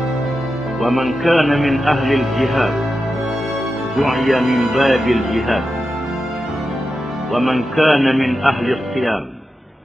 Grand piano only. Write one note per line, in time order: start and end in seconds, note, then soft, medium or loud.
0.00 1.49 C2 medium
0.00 0.21 A3 soft
0.00 0.25 E4 soft
0.00 0.25 C5 soft
0.25 0.62 E4 soft
0.25 0.62 C5 medium
0.65 1.02 A3 medium
0.65 1.02 E4 medium
0.65 1.03 C5 medium
1.06 1.43 E4 soft
1.06 1.43 C5 medium
1.47 1.86 A1 medium
1.89 2.25 G4 soft
1.89 2.25 C#5 medium
2.29 2.67 A3 medium
2.29 2.67 G4 soft
2.29 2.68 C#5 medium
2.72 3.12 G4 soft
2.72 3.12 C#5 medium
3.16 3.53 A3 medium
3.16 3.54 G4 medium
3.16 3.54 C#5 medium
3.58 3.94 G4 soft
3.58 3.94 C#5 medium
3.97 4.37 D2 medium
4.38 4.76 F4 soft
4.38 4.77 C5 soft
4.81 5.19 A3 soft
4.81 5.19 F4 soft
4.81 5.19 C5 soft
5.24 5.60 F4 soft
5.24 5.61 C5 soft
5.66 6.02 A3 medium
5.66 6.03 F4 soft
5.66 6.03 C5 medium
6.07 6.44 F4 soft
6.07 6.44 C5 soft
6.48 6.89 D2 medium
6.91 7.29 D4 soft
6.91 7.30 C5 soft
7.34 7.73 A3 soft
7.34 7.73 D4 soft
7.34 7.74 C5 soft
7.77 8.17 D4 soft
7.77 8.17 C5 soft
8.21 8.63 G2 soft
8.64 9.06 F4 soft
8.64 9.06 B4 soft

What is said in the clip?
ومن كان من أهل الجهاد دعي من باب الجهاد. ومن كان من أهل الصيام